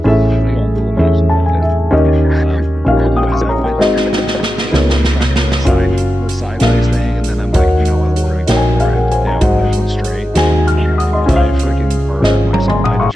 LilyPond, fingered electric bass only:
\new Staff \with { instrumentName = "Fingered electric bass" } { \clef bass \time 6/8 \key des \major \tempo 4. = 64 a,,4. e,4. | ees,4. bes,,4. | aes,,4. des,4. | ges,,4. bes,,4. |
ees,4. bes,,4. | aes,,4. ees,4. | des,4. aes,,4. | }